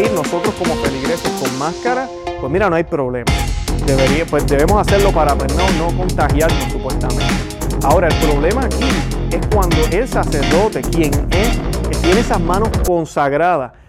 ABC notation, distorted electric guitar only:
X:1
M:4/4
L:1/16
Q:"Swing 16ths" 1/4=149
K:Fm
V:1 name="Distorted electric guitar"
z16 | z16 | [CAf] z6 [CAf] z8 | [CAf] z6 [CAf] z8 |
[CAf] z6 [CAf] z8 | [CAf] z6 [CAf] z8 | [EGf] z6 [EGf] z8 | [EGf] z6 [EGf] z8 |]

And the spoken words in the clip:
ir nosotros como feligreses con máscara, pues mira, no hay problema. Debería, pues debemos hacerlo para pues, no, no contagiarnos supuestamente. Ahora, el problema aquí es cuando el sacerdote, quien es, él tiene esas manos consagradas,